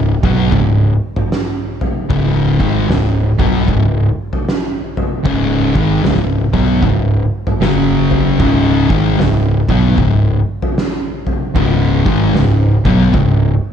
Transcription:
Already playing: picked electric bass C#1, distorted electric guitar C#2 G#2
0.23 picked electric bass B1, distorted electric guitar B2 F#3 B3, kick, floor tom, mid tom
0.52 picked electric bass C#1, distorted electric guitar C#2 G#2, kick, floor tom, mid tom
1.16 floor tom, mid tom
1.32 snare
1.81 floor tom
2.10 picked electric bass C#1, distorted electric guitar C#2 G#2 C#3, kick, floor tom
2.60 picked electric bass G#1, distorted electric guitar G#2 D#3 G#3, kick
2.89 picked electric bass C#1, distorted electric guitar C#2 G#2, snare, floor tom
3.39 picked electric bass B1, distorted electric guitar B2 F#3 B3, kick, floor tom, mid tom
3.68 picked electric bass C#1, distorted electric guitar C#2 G#2, kick, floor tom, mid tom
4.33 floor tom
4.49 snare
4.97 floor tom
5.25 picked electric bass C#1, distorted electric guitar C#2 G#2 C#3, kick, floor tom
5.75 picked electric bass G#1, distorted electric guitar G#2 D#3 G#3, kick, mid tom
6.03 picked electric bass C#1, distorted electric guitar C#2 G#2, snare, floor tom
6.53 picked electric bass B1, distorted electric guitar B2 F#3 B3, kick, floor tom, mid tom
6.82 picked electric bass C#1, distorted electric guitar C#2 G#2, kick, floor tom, mid tom
7.47 floor tom, mid tom
7.61 picked electric bass F#1, distorted electric guitar F#2 C#3 F#3, snare
8.11 floor tom
8.39 picked electric bass C#1, distorted electric guitar C#2 G#2 C#3, kick, floor tom
8.90 picked electric bass G#1, distorted electric guitar G#2 D#3 G#3, kick
9.18 picked electric bass C#1, distorted electric guitar C#2 G#2, snare, floor tom
9.69 picked electric bass B1, distorted electric guitar B2 F#3 B3, kick, floor tom, mid tom
9.98 picked electric bass C#1, distorted electric guitar C#2 G#2, kick, floor tom, mid tom
10.62 floor tom
10.78 snare
11.27 floor tom
11.56 picked electric bass C#1, distorted electric guitar C#2 G#2 C#3, kick, floor tom
12.06 picked electric bass G#1, distorted electric guitar G#2 D#3 G#3, kick, mid tom
12.34 picked electric bass C#1, distorted electric guitar C#2 G#2, snare, floor tom
12.85 picked electric bass B1, distorted electric guitar B2 F#3 B3, kick, floor tom, mid tom
13.13 picked electric bass C#1, distorted electric guitar C#2 G#2, kick, floor tom, mid tom

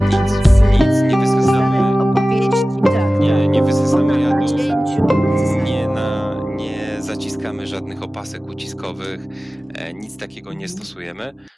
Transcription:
Already playing: upright bass G1, felt piano G3, tonewheel organ G4 B4 D5 B5
0.12 felt piano G3 G5, closed hi-hat
0.45 upright bass G1, felt piano G3 D5, kick, closed hi-hat
0.79 felt piano C3, clean electric guitar D#4
1.12 felt piano G3, clean electric guitar G4
1.45 felt piano C3, clean electric guitar G4
1.79 felt piano G3
2.17 clean electric guitar G4
2.53 clean electric guitar A#4
2.83 felt piano G2, clean electric guitar C5
3.19 felt piano D3
3.56 felt piano C4
3.92 felt piano D4
4.30 felt piano G5
4.70 felt piano F5
4.98 felt piano C2
5.03 felt piano G2
5.08 felt piano D#3, clean electric guitar C5
5.12 felt piano G3
5.18 felt piano C4
5.23 felt piano G4

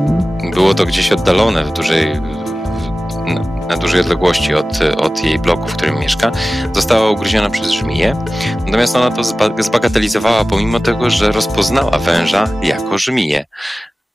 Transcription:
Already playing: harmonium A3 C4 E4, handpan E4, ambient pad E4 A4 C5 D5
0.06 fretless electric bass A1, tabla na, cabasa
0.20 handpan E3, kick, cabasa
0.40 cabasa
0.50 harmonium A3 C4 E4, cross-stick, cabasa
0.71 fretless electric bass A2, handpan C4, cabasa
0.85 kick, tabla na, cabasa
1.03 handpan A4, cabasa
1.17 fretless electric bass A1, tabla tin, tabla ge, cabasa
1.36 fretless electric bass C2, handpan C4, cabasa
1.49 kick, cross-stick, cabasa
1.68 fretless electric bass E2, tabla tin, cabasa
1.82 handpan A3, cabasa
2.00 tabla na, tabla ge, cabasa
2.14 handpan A3, kick, cabasa
2.33 cabasa
2.46 handpan E4, tabla na, cabasa
2.64 fretless electric bass A1, tabla na, tabla ge, cabasa
2.78 handpan E3, kick, cabasa
2.98 cabasa
3.08 harmonium A3 C4 E4, tabla tin, cabasa
3.29 fretless electric bass A2, handpan C4, cabasa
3.43 fretless electric bass A1, kick, tabla na, cabasa
3.61 handpan A4, tabla tin, cabasa
3.75 fretless electric bass A1, cabasa
3.93 handpan C4, tabla na, cabasa
4.07 kick, cross-stick, cabasa
4.26 cabasa
4.39 fretless electric bass D2, handpan A3, cabasa
4.58 tabla tin, cabasa
4.72 handpan A3, kick, cabasa
4.91 cabasa
5.04 handpan E4, tabla na, cabasa
5.22 fretless electric bass A1, tabla na, cabasa
5.36 handpan E3, kick, cabasa
5.55 cabasa
5.66 harmonium A3 C4, cross-stick, cabasa
5.70 harmonium E4
5.87 fretless electric bass A2, handpan C4, cabasa
6.01 kick, tabla na, cabasa
6.19 handpan A4, cabasa
6.33 fretless electric bass A1, tabla tin, tabla ge, cabasa
6.51 fretless electric bass C2, handpan C4, cabasa
6.65 kick, cross-stick, cabasa
6.84 fretless electric bass E2, tabla tin, cabasa
6.98 handpan A3, cabasa
7.15 tabla na, tabla ge, cabasa
7.30 handpan A3, kick, cabasa
7.49 cabasa
7.61 handpan E4, tabla na, cabasa
7.80 fretless electric bass A1, tabla na, tabla ge, cabasa
7.94 handpan E3, kick, cabasa
8.13 tabla na, cabasa
8.24 harmonium A3 C4, cross-stick, tabla tin, cabasa
8.29 harmonium E4
8.45 fretless electric bass A2, handpan C4, cabasa
8.59 kick, tabla na, cabasa
8.78 handpan A4, tabla tin, cabasa
8.92 cabasa
9.10 handpan A3, tabla na, cabasa
9.87 handpan A3, ambient pad E4 A4 C5 A5, synth texture A4, kick, open hi-hat, cabasa
10.07 open hi-hat, cabasa
10.20 handpan E4, cabasa
10.39 fretless electric bass A1, open hi-hat, cabasa
10.52 handpan E3, kick, open hi-hat, cabasa
10.71 open hi-hat, cabasa
10.83 harmonium A3 C4 E4, cross-stick, cabasa
11.03 fretless electric bass A2, handpan C4, cabasa
11.17 kick, open hi-hat, cabasa
11.36 handpan A4, open hi-hat, cabasa
11.49 fretless electric bass A1, cabasa
11.67 fretless electric bass C2, handpan C4, open hi-hat, cabasa
11.81 kick, cross-stick, open hi-hat, cabasa
12.00 fretless electric bass E2, open hi-hat, cabasa
12.14 handpan A3, cabasa
12.32 open hi-hat, cabasa
12.46 handpan A3, kick, open hi-hat, cabasa
12.64 open hi-hat, cabasa
12.78 handpan E4, cabasa

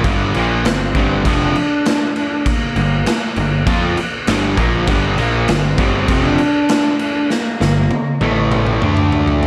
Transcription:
0.04 picked electric bass G1, distorted electric guitar G2 D3 G3, kick, crash
0.34 picked electric bass A#1, distorted electric guitar A#2 F3 A#3, crash
0.65 picked electric bass G1, distorted electric guitar G2 D3, cello C4, snare, crash
0.95 picked electric bass G1, distorted electric guitar G2 D3 G3, kick, crash
1.19 cello C4
1.25 picked electric bass F1, distorted electric guitar F2 C3 F3, cello D4, kick, crash
1.55 crash
1.85 snare, crash
2.16 cello D4, crash
2.46 cello A#3, kick, crash
2.76 picked electric bass G1, distorted electric guitar G2 D3, crash
3.06 snare, crash
3.36 picked electric bass G1, distorted electric guitar G2 D3, cello A#3, crash
3.66 picked electric bass F2, distorted electric guitar F3 C4 F4, kick, crash
3.97 muted distorted electric guitar stroke, muted picked electric bass stroke, muted overdriven electric guitar stroke, crash
4.27 picked electric bass G1, distorted electric guitar G2 D3 G3, snare, crash
4.56 picked electric bass A#1, distorted electric guitar A#2 F3 A#3, kick, crash
4.87 picked electric bass G1, distorted electric guitar G2 D3 G3, kick, crash
5.17 picked electric bass A#1, distorted electric guitar A#2 F3 A#3, crash
5.48 picked electric bass G1, distorted electric guitar G2 D3, cello C4, snare, crash
5.78 picked electric bass G1, distorted electric guitar G2 D3 G3, kick, crash
6.08 picked electric bass F1, distorted electric guitar F2 C3 F3, cello D4, kick, crash
6.38 crash
6.69 snare, crash
6.99 cello D4, crash
7.30 cello A#3, snare
7.60 picked electric bass G1, distorted electric guitar G2 D3, snare
7.91 high tom
8.21 picked electric bass A1, distorted electric guitar A2 E3 A3, cello A3, high tom
8.52 mid tom
8.66 mid tom
8.82 picked electric bass D2, distorted electric guitar D3 A3 D4, mid tom
8.97 mid tom
9.12 mid tom
9.28 floor tom
9.43 floor tom

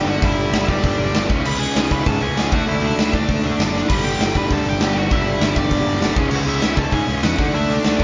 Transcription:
Already playing: overdriven electric guitar G2 D3 G3
0.05 picked electric bass G1, overdriven electric guitar G2 D3 G3, lead electric guitar F#4 F#5
0.21 picked electric bass G1, overdriven electric guitar G2 D3 G3, lead electric guitar E4 E5, kick, open hi-hat
0.35 overdriven electric guitar G2 D3 G3
0.50 picked electric bass G1, overdriven electric guitar G2 D3 G3, snare, open hi-hat
0.66 picked electric bass G1, overdriven electric guitar G2 D3 G3, lead electric guitar D5, kick
0.71 lead electric guitar D4
0.82 picked electric bass G1, overdriven electric guitar G2 D3 G3, kick, open hi-hat
0.98 picked electric bass G1, overdriven electric guitar G2 D3 G3
1.14 picked electric bass G1, overdriven electric guitar G2 D3 G3, snare, open hi-hat
1.28 picked electric bass C#2, overdriven electric guitar C#3 G#3 C#4, kick
1.44 picked electric bass C#2, overdriven electric guitar C#3 G#3 C#4, lead electric guitar B4 B5, crash
1.59 picked electric bass C#2, overdriven electric guitar C#3 G#3 C#4, lead electric guitar G#4 G#5
1.76 picked electric bass C#2, overdriven electric guitar C#3 G#3 C#4, snare, open hi-hat
1.91 picked electric bass C#2, overdriven electric guitar C#3 G#3 C#4, lead electric guitar B4 B5, kick
2.06 picked electric bass G#2, overdriven electric guitar C#3 G#3 C#4, lead electric guitar A4 A5, kick, open hi-hat
2.20 picked electric bass C#2, overdriven electric guitar C#3 G#3 C#4, lead electric guitar G#4 G#5
2.36 picked electric bass C#2, overdriven electric guitar C#3 G#3 C#4, snare, open hi-hat
2.51 picked electric bass D2, overdriven electric guitar D3 A3 D4, lead electric guitar F#4 F#5, kick
2.67 picked electric bass D2, overdriven electric guitar D3 A3 D4, lead electric guitar E4 E5, open hi-hat
2.82 overdriven electric guitar D3 A3 D4
2.96 picked electric bass D2, overdriven electric guitar D3 D4, snare, open hi-hat
3.00 overdriven electric guitar D3 A3
3.13 picked electric bass D2, overdriven electric guitar D3 A3 D4, lead electric guitar D4 D5, kick
3.29 picked electric bass D2, overdriven electric guitar D3 A3 D4, kick, open hi-hat
3.43 picked electric bass D2, overdriven electric guitar D3 A3 D4
3.58 picked electric bass F#1, overdriven electric guitar D3 A3 D4, snare, open hi-hat
3.74 overdriven electric guitar D3 A3 D4, snare
3.88 picked electric bass G1, overdriven electric guitar G2 D3 G3, lead electric guitar B4 B5, kick, crash
4.03 picked electric bass G1, overdriven electric guitar G2 D3 G3, lead electric guitar G4 G5
4.19 picked electric bass G1, overdriven electric guitar G2 D3 G3, snare, open hi-hat
4.34 picked electric bass G1, overdriven electric guitar G2 D3 G3, lead electric guitar B4 B5, kick
4.51 picked electric bass D2, overdriven electric guitar G2 D3 G3, lead electric guitar A4 A5, kick, open hi-hat
4.65 picked electric bass G1, overdriven electric guitar G2 D3 G3, lead electric guitar G4
4.70 lead electric guitar G5
4.79 picked electric bass G1, overdriven electric guitar G2 D3 G3, snare, open hi-hat
4.95 picked electric bass G1, overdriven electric guitar G2 D3 G3, lead electric guitar F#4 F#5
5.10 picked electric bass G1, overdriven electric guitar G2 D3 G3, lead electric guitar E4 E5, kick, open hi-hat
5.24 overdriven electric guitar G2 D3 G3
5.39 picked electric bass G1, overdriven electric guitar G2 D3 G3, snare, open hi-hat
5.54 picked electric bass G1, overdriven electric guitar G2 D3 G3, lead electric guitar D4, kick
5.59 lead electric guitar D5
5.69 picked electric bass G1, overdriven electric guitar G2 D3 G3, kick, open hi-hat
5.85 picked electric bass G1, overdriven electric guitar G2 D3 G3
6.00 picked electric bass G1, overdriven electric guitar G2 D3 G3, snare, open hi-hat
6.15 picked electric bass C#2, overdriven electric guitar C#3 G#3 C#4, kick
6.20 overdriven electric guitar C#4
6.30 picked electric bass C#2, overdriven electric guitar C#3 G#3 C#4, crash
6.35 lead electric guitar F#4 F#5
6.44 picked electric bass C#2, overdriven electric guitar C#3 G#3 C#4
6.48 lead electric guitar E4 E5
6.60 picked electric bass C#2, overdriven electric guitar C#3 G#3 C#4, snare, open hi-hat
6.76 picked electric bass C#2, overdriven electric guitar C#3 G#3 C#4, lead electric guitar A4 A5, kick
6.91 picked electric bass G#2, overdriven electric guitar C#3 G#3 C#4, lead electric guitar G#4 G#5, kick, open hi-hat
7.07 picked electric bass C#2, overdriven electric guitar C#3 G#3 C#4
7.23 picked electric bass E2, overdriven electric guitar C#3 G#3 C#4, lead electric guitar F#4 F#5, snare, open hi-hat
7.38 picked electric bass D2, overdriven electric guitar D3 A3 D4, kick
7.54 picked electric bass D2, overdriven electric guitar D3 A3 D4, lead electric guitar E4 E5, open hi-hat
7.69 overdriven electric guitar D3 A3 D4, lead electric guitar D4
7.73 lead electric guitar D5
7.84 picked electric bass D2, overdriven electric guitar D3 A3 D4, snare, open hi-hat
7.99 picked electric bass D2, overdriven electric guitar D3 A3, kick

